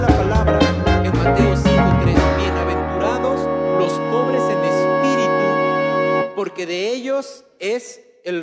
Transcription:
Already playing: C5
0.07 G#1 G#2 F#3 D#4 G#4 C5 F#5, kick, snare, closed hi-hat
0.35 D#2, kick, closed hi-hat
0.47 D#4 G#4 C5 D#5
0.60 F2 G#3 F#4 C5, snare, closed hi-hat
0.86 F#2 G#3 D#4 F#4 G#4 C5 F5, kick, closed hi-hat
1.12 A#1 A#2 C#3 A#3, snare
1.25 C#4 G#4 A#4 F5
1.38 C#2 A#3 G#4 C#5, high tom
1.64 C#2 A#3 G#4 C#5, mid tom
1.78 C#4 G#4 A#4 F5, mid tom
1.91 D2, floor tom
2.04 floor tom
2.15 D#2 D#3 A#3 C#4 F#4 A#4 C#5, kick, snare, crash
2.19 D#5

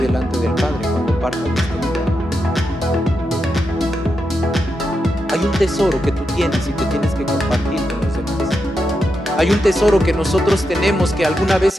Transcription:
Already playing: B1 B2 E3 G#3 E4
0.09 B3 E4 G#4 E5, kick
0.21 E2 B3, cross-stick
0.34 B3, open hi-hat, high conga
0.46 B3 E4 G#4 E5
0.58 E2 F#4, kick, clap
0.71 B3, high conga
0.83 E2 B3 E4 G#4 E5, open hi-hat
0.96 B3
1.08 E2 B4, kick, high conga
1.21 E4
1.33 B3 E4 G#4 E5, finger snap, open hi-hat
1.45 E2 G#4, high conga
1.58 E4, kick, clap
1.70 B3 E4 G#4 E5
1.82 B1 B4, open hi-hat, high conga
1.95 E4, finger snap, cross-stick
2.07 B3 E4 G#4 E5, kick
2.20 E2 E4
2.32 E4, cross-stick, mid tom, open hi-hat, high conga
2.45 B3 E4 G#4 E5
2.57 E2 A4, kick, clap
2.69 E4, high conga
2.81 E2 B3 E4 G#4 B4 E5, open hi-hat
2.94 E4, cross-stick
3.06 E2 E5, kick, high conga
3.19 E4
3.31 B3 E4 G#4 E5, mid tom, open hi-hat
3.44 E2 C#5, finger snap, mid tom, high conga
3.56 E4, kick, clap
3.69 B3 E4 G#4 E5
3.81 B1 E5, open hi-hat, high conga
3.93 E4, finger snap, cross-stick
4.05 B3 E4 G#4 E5, kick
4.18 E2 E4, cross-stick
4.30 E4, open hi-hat, high conga
4.43 B3 E4 G#4 E5
4.55 E2 G#5, kick, clap
4.68 E4, high conga
4.80 E1 C#4 E4 G#4 E5 A5, open hi-hat
4.93 E4
5.04 C#2 C#3 G#3 E5, kick, closed hi-hat, high conga
5.17 G#4, closed hi-hat
5.29 C#4 E4 G#4 E5, finger snap, open hi-hat
5.42 C#2 C#5, closed hi-hat, high conga
5.54 G#4, kick, clap, closed hi-hat
5.67 C#4 E4 G#4 E5, closed hi-hat
5.79 G#1 E5, open hi-hat, high conga
5.92 G#4, finger snap, cross-stick, closed hi-hat
6.04 C#4 E4 G#4 E5, kick, closed hi-hat
6.16 C#2 G#4, closed hi-hat
6.29 G#4, cross-stick, mid tom, open hi-hat, high conga
6.41 C#4 E4 G#4 E5, closed hi-hat
6.53 C#2 D5, kick, clap, closed hi-hat
6.66 G#4, closed hi-hat, high conga
6.78 C#2 C#4 E4 G#4 E5, open hi-hat
6.91 G#4, cross-stick, closed hi-hat
7.03 C#2 C#5, kick, closed hi-hat, high conga
7.16 C#4, closed hi-hat
7.28 C#4 E4 G#4 E5, mid tom, open hi-hat
7.40 C#2 G#4, finger snap, closed hi-hat, mid tom, high conga
7.53 C#4, kick, clap, closed hi-hat
7.65 C#4 E4 G#4 E5, closed hi-hat
7.77 G#1 C#5, open hi-hat, high conga
7.90 C#4, finger snap, cross-stick, closed hi-hat
8.02 C#4 E4 G#4 E5, kick, closed hi-hat
8.15 C#2 C#4, cross-stick, closed hi-hat
8.27 C#4, open hi-hat, high conga
8.40 C#4 E4 G#4 E5, closed hi-hat
8.52 C#2 B4, kick, clap, closed hi-hat
8.64 C#4, closed hi-hat, high conga
8.77 C#2 D4 F#4 A4 C#5 E5, open hi-hat
8.89 C#4, closed hi-hat
9.01 D2 D3 F#3 A3 E4 B4, kick, closed hi-hat, high conga
9.14 D4, closed hi-hat
9.26 D4 F#4 A4 E5, finger snap, open hi-hat
9.39 D2 A4, closed hi-hat, high conga
9.51 D4, kick, clap, closed hi-hat
9.64 D4 F#4 A4 E5, closed hi-hat
9.76 A1 B4, open hi-hat, high conga
9.88 D4, finger snap, cross-stick, closed hi-hat
10.00 D4 F#4 A4 E5, kick, closed hi-hat
10.13 D2 D4, closed hi-hat
10.25 D4, cross-stick, mid tom, open hi-hat, high conga
10.38 D4 F#4 A4 E5, closed hi-hat
10.50 D2 A4, kick, clap, closed hi-hat
10.63 D4, closed hi-hat, high conga
10.75 D2 D4 F#4 A4 B4 E5, open hi-hat
10.87 D4, cross-stick, closed hi-hat
11.00 D2 F#4 A4, kick, closed hi-hat, high conga
11.12 D4, closed hi-hat
11.25 D4 F#4 A4 E5, finger snap, mid tom, open hi-hat
11.37 D2 F#4, finger snap, mid tom, open hi-hat, high conga
11.49 D4, kick, clap, closed hi-hat
11.62 D4 F#4 A4 E5, closed hi-hat

